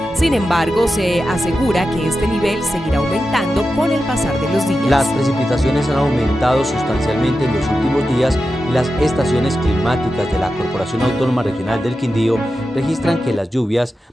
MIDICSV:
0, 0, Header, 1, 10, 480
1, 0, Start_track
1, 0, Key_signature, 3, "major"
1, 0, Tempo, 450789
1, 196, Time_signature, 3, 2, 24, 8
1, 14233, End_track
2, 0, Start_track
2, 0, Title_t, "Violin section"
2, 0, Program_c, 0, 48
2, 0, Note_on_c, 0, 81, 33
2, 192, Note_on_c, 0, 83, 44
2, 193, Note_off_c, 0, 81, 0
2, 417, Note_off_c, 0, 83, 0
2, 427, Note_on_c, 0, 80, 43
2, 672, Note_off_c, 0, 80, 0
2, 672, Note_on_c, 0, 83, 43
2, 914, Note_off_c, 0, 83, 0
2, 915, Note_on_c, 0, 80, 39
2, 1148, Note_on_c, 0, 83, 43
2, 1155, Note_off_c, 0, 80, 0
2, 1375, Note_off_c, 0, 83, 0
2, 1393, Note_on_c, 0, 80, 42
2, 1633, Note_on_c, 0, 83, 45
2, 1634, Note_off_c, 0, 80, 0
2, 1874, Note_off_c, 0, 83, 0
2, 1879, Note_on_c, 0, 80, 43
2, 2117, Note_off_c, 0, 80, 0
2, 2124, Note_on_c, 0, 83, 44
2, 2343, Note_off_c, 0, 83, 0
2, 2368, Note_on_c, 0, 80, 45
2, 2602, Note_off_c, 0, 80, 0
2, 2604, Note_on_c, 0, 83, 45
2, 2840, Note_off_c, 0, 83, 0
2, 2847, Note_on_c, 0, 80, 42
2, 3081, Note_off_c, 0, 80, 0
2, 3085, Note_on_c, 0, 85, 49
2, 3303, Note_off_c, 0, 85, 0
2, 3324, Note_on_c, 0, 81, 48
2, 3560, Note_off_c, 0, 81, 0
2, 3562, Note_on_c, 0, 85, 48
2, 3796, Note_on_c, 0, 81, 47
2, 3798, Note_off_c, 0, 85, 0
2, 4035, Note_off_c, 0, 81, 0
2, 4035, Note_on_c, 0, 85, 49
2, 4258, Note_off_c, 0, 85, 0
2, 4270, Note_on_c, 0, 81, 47
2, 4512, Note_off_c, 0, 81, 0
2, 4516, Note_on_c, 0, 85, 52
2, 4753, Note_on_c, 0, 81, 49
2, 4755, Note_off_c, 0, 85, 0
2, 4994, Note_off_c, 0, 81, 0
2, 4999, Note_on_c, 0, 85, 51
2, 5220, Note_off_c, 0, 85, 0
2, 5235, Note_on_c, 0, 81, 50
2, 5468, Note_on_c, 0, 85, 51
2, 5474, Note_off_c, 0, 81, 0
2, 5701, Note_on_c, 0, 81, 48
2, 5711, Note_off_c, 0, 85, 0
2, 5942, Note_on_c, 0, 76, 54
2, 5948, Note_off_c, 0, 81, 0
2, 6171, Note_off_c, 0, 76, 0
2, 6184, Note_on_c, 0, 78, 50
2, 6425, Note_on_c, 0, 76, 50
2, 6429, Note_off_c, 0, 78, 0
2, 6669, Note_off_c, 0, 76, 0
2, 6677, Note_on_c, 0, 78, 51
2, 6913, Note_on_c, 0, 76, 52
2, 6915, Note_off_c, 0, 78, 0
2, 7136, Note_off_c, 0, 76, 0
2, 7152, Note_on_c, 0, 78, 46
2, 7390, Note_on_c, 0, 76, 52
2, 7393, Note_off_c, 0, 78, 0
2, 7630, Note_on_c, 0, 78, 49
2, 7632, Note_off_c, 0, 76, 0
2, 7872, Note_off_c, 0, 78, 0
2, 7874, Note_on_c, 0, 76, 48
2, 8097, Note_off_c, 0, 76, 0
2, 8119, Note_on_c, 0, 78, 46
2, 8351, Note_on_c, 0, 76, 46
2, 8356, Note_off_c, 0, 78, 0
2, 8592, Note_off_c, 0, 76, 0
2, 8593, Note_on_c, 0, 78, 44
2, 8827, Note_on_c, 0, 76, 51
2, 8833, Note_off_c, 0, 78, 0
2, 9053, Note_off_c, 0, 76, 0
2, 9065, Note_on_c, 0, 78, 45
2, 9302, Note_on_c, 0, 76, 44
2, 9309, Note_off_c, 0, 78, 0
2, 9547, Note_off_c, 0, 76, 0
2, 9552, Note_on_c, 0, 78, 43
2, 9793, Note_off_c, 0, 78, 0
2, 9800, Note_on_c, 0, 76, 41
2, 10020, Note_off_c, 0, 76, 0
2, 10036, Note_on_c, 0, 78, 40
2, 10275, Note_off_c, 0, 78, 0
2, 10281, Note_on_c, 0, 76, 44
2, 10517, Note_off_c, 0, 76, 0
2, 10518, Note_on_c, 0, 78, 39
2, 10756, Note_off_c, 0, 78, 0
2, 10756, Note_on_c, 0, 76, 41
2, 10978, Note_off_c, 0, 76, 0
2, 10998, Note_on_c, 0, 78, 40
2, 11233, Note_on_c, 0, 76, 40
2, 11236, Note_off_c, 0, 78, 0
2, 11473, Note_off_c, 0, 76, 0
2, 11473, Note_on_c, 0, 78, 41
2, 11698, Note_on_c, 0, 76, 46
2, 11714, Note_off_c, 0, 78, 0
2, 14233, Note_off_c, 0, 76, 0
2, 14233, End_track
3, 0, Start_track
3, 0, Title_t, "Violin section"
3, 0, Program_c, 1, 48
3, 0, Note_on_c, 1, 73, 35
3, 193, Note_off_c, 1, 73, 0
3, 193, Note_on_c, 1, 71, 45
3, 417, Note_off_c, 1, 71, 0
3, 436, Note_on_c, 1, 68, 41
3, 672, Note_on_c, 1, 71, 45
3, 676, Note_off_c, 1, 68, 0
3, 914, Note_off_c, 1, 71, 0
3, 916, Note_on_c, 1, 68, 41
3, 1156, Note_off_c, 1, 68, 0
3, 1158, Note_on_c, 1, 71, 42
3, 1380, Note_off_c, 1, 71, 0
3, 1402, Note_on_c, 1, 68, 42
3, 1633, Note_on_c, 1, 71, 47
3, 1639, Note_off_c, 1, 68, 0
3, 1868, Note_on_c, 1, 68, 42
3, 1874, Note_off_c, 1, 71, 0
3, 2102, Note_on_c, 1, 71, 47
3, 2111, Note_off_c, 1, 68, 0
3, 2331, Note_off_c, 1, 71, 0
3, 2337, Note_on_c, 1, 68, 42
3, 2581, Note_on_c, 1, 71, 47
3, 2586, Note_off_c, 1, 68, 0
3, 2828, Note_off_c, 1, 71, 0
3, 2829, Note_on_c, 1, 68, 43
3, 3066, Note_on_c, 1, 73, 51
3, 3072, Note_off_c, 1, 68, 0
3, 3293, Note_off_c, 1, 73, 0
3, 3311, Note_on_c, 1, 76, 49
3, 3553, Note_off_c, 1, 76, 0
3, 3563, Note_on_c, 1, 73, 53
3, 3795, Note_on_c, 1, 76, 47
3, 3799, Note_off_c, 1, 73, 0
3, 4029, Note_on_c, 1, 73, 47
3, 4035, Note_off_c, 1, 76, 0
3, 4255, Note_off_c, 1, 73, 0
3, 4270, Note_on_c, 1, 76, 49
3, 4512, Note_off_c, 1, 76, 0
3, 4515, Note_on_c, 1, 73, 54
3, 4755, Note_off_c, 1, 73, 0
3, 4758, Note_on_c, 1, 76, 51
3, 4996, Note_off_c, 1, 76, 0
3, 5001, Note_on_c, 1, 73, 54
3, 5221, Note_off_c, 1, 73, 0
3, 5233, Note_on_c, 1, 76, 48
3, 5473, Note_off_c, 1, 76, 0
3, 5480, Note_on_c, 1, 73, 51
3, 5712, Note_on_c, 1, 76, 47
3, 5717, Note_off_c, 1, 73, 0
3, 5953, Note_off_c, 1, 76, 0
3, 5958, Note_on_c, 1, 69, 56
3, 6179, Note_off_c, 1, 69, 0
3, 6189, Note_on_c, 1, 66, 49
3, 6428, Note_on_c, 1, 69, 51
3, 6431, Note_off_c, 1, 66, 0
3, 6664, Note_on_c, 1, 66, 45
3, 6671, Note_off_c, 1, 69, 0
3, 6906, Note_on_c, 1, 69, 50
3, 6909, Note_off_c, 1, 66, 0
3, 7132, Note_off_c, 1, 69, 0
3, 7144, Note_on_c, 1, 66, 49
3, 7389, Note_off_c, 1, 66, 0
3, 7402, Note_on_c, 1, 69, 53
3, 7633, Note_on_c, 1, 66, 51
3, 7638, Note_off_c, 1, 69, 0
3, 7871, Note_on_c, 1, 69, 51
3, 7873, Note_off_c, 1, 66, 0
3, 8095, Note_off_c, 1, 69, 0
3, 8120, Note_on_c, 1, 66, 45
3, 8351, Note_on_c, 1, 69, 48
3, 8357, Note_off_c, 1, 66, 0
3, 8592, Note_off_c, 1, 69, 0
3, 8606, Note_on_c, 1, 66, 47
3, 8833, Note_on_c, 1, 68, 52
3, 8839, Note_off_c, 1, 66, 0
3, 9056, Note_off_c, 1, 68, 0
3, 9065, Note_on_c, 1, 66, 45
3, 9309, Note_off_c, 1, 66, 0
3, 9319, Note_on_c, 1, 68, 46
3, 9556, Note_off_c, 1, 68, 0
3, 9560, Note_on_c, 1, 66, 40
3, 9797, Note_off_c, 1, 66, 0
3, 9807, Note_on_c, 1, 68, 41
3, 10024, Note_off_c, 1, 68, 0
3, 10048, Note_on_c, 1, 66, 41
3, 10279, Note_on_c, 1, 68, 44
3, 10281, Note_off_c, 1, 66, 0
3, 10516, Note_off_c, 1, 68, 0
3, 10528, Note_on_c, 1, 66, 39
3, 10761, Note_off_c, 1, 66, 0
3, 10766, Note_on_c, 1, 68, 42
3, 10984, Note_off_c, 1, 68, 0
3, 10996, Note_on_c, 1, 66, 40
3, 11235, Note_off_c, 1, 66, 0
3, 11255, Note_on_c, 1, 68, 42
3, 11480, Note_on_c, 1, 66, 39
3, 11485, Note_off_c, 1, 68, 0
3, 11717, Note_off_c, 1, 66, 0
3, 11720, Note_on_c, 1, 71, 48
3, 14233, Note_off_c, 1, 71, 0
3, 14233, End_track
4, 0, Start_track
4, 0, Title_t, "Viola section"
4, 0, Program_c, 2, 48
4, 0, Note_on_c, 2, 64, 34
4, 192, Note_off_c, 2, 64, 0
4, 201, Note_on_c, 2, 68, 42
4, 422, Note_off_c, 2, 68, 0
4, 446, Note_on_c, 2, 64, 39
4, 681, Note_off_c, 2, 64, 0
4, 688, Note_on_c, 2, 68, 42
4, 922, Note_off_c, 2, 68, 0
4, 930, Note_on_c, 2, 64, 41
4, 1161, Note_on_c, 2, 68, 40
4, 1163, Note_off_c, 2, 64, 0
4, 1382, Note_off_c, 2, 68, 0
4, 1397, Note_on_c, 2, 64, 42
4, 1636, Note_off_c, 2, 64, 0
4, 1636, Note_on_c, 2, 68, 45
4, 1876, Note_off_c, 2, 68, 0
4, 1883, Note_on_c, 2, 64, 42
4, 2119, Note_off_c, 2, 64, 0
4, 2121, Note_on_c, 2, 68, 46
4, 2341, Note_off_c, 2, 68, 0
4, 2357, Note_on_c, 2, 64, 43
4, 2596, Note_off_c, 2, 64, 0
4, 2601, Note_on_c, 2, 68, 44
4, 2838, Note_off_c, 2, 68, 0
4, 2838, Note_on_c, 2, 64, 42
4, 3077, Note_off_c, 2, 64, 0
4, 3080, Note_on_c, 2, 61, 49
4, 3301, Note_off_c, 2, 61, 0
4, 3315, Note_on_c, 2, 64, 45
4, 3555, Note_off_c, 2, 64, 0
4, 3562, Note_on_c, 2, 61, 51
4, 3798, Note_off_c, 2, 61, 0
4, 3810, Note_on_c, 2, 64, 46
4, 4043, Note_off_c, 2, 64, 0
4, 4044, Note_on_c, 2, 61, 51
4, 4263, Note_off_c, 2, 61, 0
4, 4277, Note_on_c, 2, 64, 46
4, 4513, Note_on_c, 2, 61, 51
4, 4516, Note_off_c, 2, 64, 0
4, 4752, Note_on_c, 2, 64, 47
4, 4754, Note_off_c, 2, 61, 0
4, 4984, Note_on_c, 2, 61, 53
4, 4993, Note_off_c, 2, 64, 0
4, 5212, Note_off_c, 2, 61, 0
4, 5225, Note_on_c, 2, 64, 50
4, 5469, Note_off_c, 2, 64, 0
4, 5470, Note_on_c, 2, 61, 48
4, 5712, Note_off_c, 2, 61, 0
4, 5712, Note_on_c, 2, 64, 48
4, 5953, Note_off_c, 2, 64, 0
4, 5956, Note_on_c, 2, 62, 51
4, 6178, Note_off_c, 2, 62, 0
4, 6195, Note_on_c, 2, 64, 49
4, 6430, Note_on_c, 2, 62, 50
4, 6434, Note_off_c, 2, 64, 0
4, 6672, Note_off_c, 2, 62, 0
4, 6674, Note_on_c, 2, 64, 48
4, 6911, Note_on_c, 2, 62, 50
4, 6914, Note_off_c, 2, 64, 0
4, 7135, Note_off_c, 2, 62, 0
4, 7157, Note_on_c, 2, 64, 49
4, 7389, Note_on_c, 2, 62, 53
4, 7395, Note_off_c, 2, 64, 0
4, 7631, Note_off_c, 2, 62, 0
4, 7636, Note_on_c, 2, 64, 48
4, 7875, Note_off_c, 2, 64, 0
4, 7878, Note_on_c, 2, 62, 49
4, 8099, Note_off_c, 2, 62, 0
4, 8114, Note_on_c, 2, 64, 48
4, 8352, Note_on_c, 2, 62, 49
4, 8354, Note_off_c, 2, 64, 0
4, 8590, Note_on_c, 2, 64, 43
4, 8593, Note_off_c, 2, 62, 0
4, 8827, Note_on_c, 2, 66, 47
4, 8831, Note_off_c, 2, 64, 0
4, 9053, Note_off_c, 2, 66, 0
4, 9078, Note_on_c, 2, 64, 45
4, 9313, Note_on_c, 2, 66, 43
4, 9316, Note_off_c, 2, 64, 0
4, 9552, Note_on_c, 2, 64, 44
4, 9553, Note_off_c, 2, 66, 0
4, 9786, Note_on_c, 2, 66, 42
4, 9792, Note_off_c, 2, 64, 0
4, 10013, Note_off_c, 2, 66, 0
4, 10027, Note_on_c, 2, 64, 39
4, 10262, Note_on_c, 2, 66, 41
4, 10270, Note_off_c, 2, 64, 0
4, 10501, Note_on_c, 2, 64, 40
4, 10508, Note_off_c, 2, 66, 0
4, 10747, Note_off_c, 2, 64, 0
4, 10747, Note_on_c, 2, 66, 39
4, 10974, Note_off_c, 2, 66, 0
4, 10975, Note_on_c, 2, 64, 39
4, 11223, Note_on_c, 2, 66, 42
4, 11225, Note_off_c, 2, 64, 0
4, 11469, Note_off_c, 2, 66, 0
4, 11474, Note_on_c, 2, 64, 39
4, 11713, Note_on_c, 2, 61, 59
4, 11714, Note_off_c, 2, 64, 0
4, 11937, Note_off_c, 2, 61, 0
4, 11949, Note_on_c, 2, 61, 29
4, 12034, Note_off_c, 2, 61, 0
4, 12190, Note_on_c, 2, 61, 33
4, 12275, Note_off_c, 2, 61, 0
4, 12437, Note_on_c, 2, 61, 49
4, 12659, Note_off_c, 2, 61, 0
4, 12909, Note_on_c, 2, 61, 34
4, 12994, Note_off_c, 2, 61, 0
4, 13161, Note_on_c, 2, 61, 51
4, 13382, Note_off_c, 2, 61, 0
4, 13396, Note_on_c, 2, 61, 34
4, 13481, Note_off_c, 2, 61, 0
4, 13638, Note_on_c, 2, 61, 41
4, 13724, Note_off_c, 2, 61, 0
4, 13886, Note_on_c, 2, 61, 55
4, 14105, Note_off_c, 2, 61, 0
4, 14233, End_track
5, 0, Start_track
5, 0, Title_t, "French horn section"
5, 0, Program_c, 3, 60
5, 205, Note_on_c, 3, 64, 48
5, 209, Note_on_c, 3, 56, 50
5, 3037, Note_off_c, 3, 64, 0
5, 3039, Note_off_c, 3, 56, 0
5, 3084, Note_on_c, 3, 52, 55
5, 3085, Note_on_c, 3, 61, 53
5, 5916, Note_off_c, 3, 52, 0
5, 5917, Note_off_c, 3, 61, 0
5, 5954, Note_on_c, 3, 64, 59
5, 5958, Note_on_c, 3, 54, 57
5, 8791, Note_off_c, 3, 64, 0
5, 8793, Note_off_c, 3, 54, 0
5, 8831, Note_on_c, 3, 66, 55
5, 8841, Note_on_c, 3, 56, 56
5, 11435, Note_off_c, 3, 56, 0
5, 11473, Note_off_c, 3, 66, 0
5, 11726, Note_on_c, 3, 59, 56
5, 11727, Note_on_c, 3, 61, 52
5, 14233, Note_off_c, 3, 59, 0
5, 14233, Note_off_c, 3, 61, 0
5, 14233, End_track
6, 0, Start_track
6, 0, Title_t, "Cello section"
6, 0, Program_c, 4, 48
6, 0, Note_on_c, 4, 45, 41
6, 137, Note_off_c, 4, 45, 0
6, 192, Note_on_c, 4, 40, 50
6, 3030, Note_off_c, 4, 40, 0
6, 3069, Note_on_c, 4, 45, 56
6, 5908, Note_off_c, 4, 45, 0
6, 5948, Note_on_c, 4, 38, 62
6, 8788, Note_off_c, 4, 38, 0
6, 8823, Note_on_c, 4, 40, 54
6, 11496, Note_off_c, 4, 40, 0
6, 11707, Note_on_c, 4, 45, 60
6, 11934, Note_off_c, 4, 45, 0
6, 11952, Note_on_c, 4, 45, 31
6, 12037, Note_off_c, 4, 45, 0
6, 12189, Note_on_c, 4, 45, 34
6, 12274, Note_off_c, 4, 45, 0
6, 12425, Note_on_c, 4, 45, 41
6, 12510, Note_off_c, 4, 45, 0
6, 12910, Note_on_c, 4, 45, 34
6, 12995, Note_off_c, 4, 45, 0
6, 13149, Note_on_c, 4, 45, 53
6, 13234, Note_off_c, 4, 45, 0
6, 13383, Note_on_c, 4, 45, 39
6, 13468, Note_off_c, 4, 45, 0
6, 13631, Note_on_c, 4, 45, 43
6, 13717, Note_off_c, 4, 45, 0
6, 13866, Note_on_c, 4, 45, 59
6, 13951, Note_off_c, 4, 45, 0
6, 14233, End_track
7, 0, Start_track
7, 0, Title_t, "Timpani"
7, 0, Program_c, 5, 47
7, 197, Note_on_c, 5, 40, 58
7, 874, Note_off_c, 5, 40, 0
7, 8826, Note_on_c, 5, 40, 62
7, 9507, Note_off_c, 5, 40, 0
7, 14233, End_track
8, 0, Start_track
8, 0, Title_t, "Double bass section"
8, 0, Program_c, 6, 48
8, 0, Note_on_c, 6, 33, 44
8, 141, Note_off_c, 6, 33, 0
8, 190, Note_on_c, 6, 28, 52
8, 3030, Note_off_c, 6, 28, 0
8, 3070, Note_on_c, 6, 33, 58
8, 5909, Note_off_c, 6, 33, 0
8, 5945, Note_on_c, 6, 38, 61
8, 8786, Note_off_c, 6, 38, 0
8, 8833, Note_on_c, 6, 28, 57
8, 11501, Note_off_c, 6, 28, 0
8, 11705, Note_on_c, 6, 33, 62
8, 11933, Note_off_c, 6, 33, 0
8, 11951, Note_on_c, 6, 33, 29
8, 12036, Note_off_c, 6, 33, 0
8, 12188, Note_on_c, 6, 33, 32
8, 12273, Note_off_c, 6, 33, 0
8, 12435, Note_on_c, 6, 33, 47
8, 12521, Note_off_c, 6, 33, 0
8, 12915, Note_on_c, 6, 33, 33
8, 13000, Note_off_c, 6, 33, 0
8, 13149, Note_on_c, 6, 33, 51
8, 13234, Note_off_c, 6, 33, 0
8, 13392, Note_on_c, 6, 33, 35
8, 13477, Note_off_c, 6, 33, 0
8, 13634, Note_on_c, 6, 33, 38
8, 13719, Note_off_c, 6, 33, 0
8, 13877, Note_on_c, 6, 33, 61
8, 13962, Note_off_c, 6, 33, 0
8, 14233, End_track
9, 0, Start_track
9, 0, Title_t, "Taiko and cinematic ensemble drums"
9, 198, Note_on_c, 9, 41, 81
9, 304, Note_off_c, 9, 41, 0
9, 918, Note_on_c, 9, 41, 67
9, 1025, Note_off_c, 9, 41, 0
9, 1636, Note_on_c, 9, 41, 80
9, 1743, Note_off_c, 9, 41, 0
9, 2359, Note_on_c, 9, 41, 64
9, 2465, Note_off_c, 9, 41, 0
9, 3075, Note_on_c, 9, 41, 82
9, 3182, Note_off_c, 9, 41, 0
9, 3790, Note_on_c, 9, 41, 69
9, 3897, Note_off_c, 9, 41, 0
9, 4507, Note_on_c, 9, 41, 86
9, 4613, Note_off_c, 9, 41, 0
9, 5223, Note_on_c, 9, 41, 71
9, 5330, Note_off_c, 9, 41, 0
9, 5947, Note_on_c, 9, 41, 91
9, 6053, Note_off_c, 9, 41, 0
9, 6671, Note_on_c, 9, 41, 74
9, 6778, Note_off_c, 9, 41, 0
9, 7389, Note_on_c, 9, 41, 90
9, 7496, Note_off_c, 9, 41, 0
9, 8114, Note_on_c, 9, 41, 72
9, 8220, Note_off_c, 9, 41, 0
9, 8837, Note_on_c, 9, 41, 85
9, 8943, Note_off_c, 9, 41, 0
9, 9560, Note_on_c, 9, 41, 73
9, 9666, Note_off_c, 9, 41, 0
9, 10273, Note_on_c, 9, 41, 85
9, 10379, Note_off_c, 9, 41, 0
9, 10993, Note_on_c, 9, 41, 65
9, 11100, Note_off_c, 9, 41, 0
9, 11713, Note_on_c, 9, 41, 44
9, 11819, Note_off_c, 9, 41, 0
9, 12440, Note_on_c, 9, 41, 29
9, 12546, Note_off_c, 9, 41, 0
9, 14233, End_track
10, 0, Start_track
10, 0, Title_t, "Drums"
10, 11715, Note_on_c, 9, 81, 26
10, 11822, Note_off_c, 9, 81, 0
10, 14233, End_track
0, 0, End_of_file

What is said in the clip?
Sin embargo, se asegura que este nivel seguirá aumentando con el pasar de los días. Las precipitaciones han aumentado sustancialmente en los últimos días y las estaciones climáticas de la Corporación Autónoma Regional del Quindío registran que las lluvias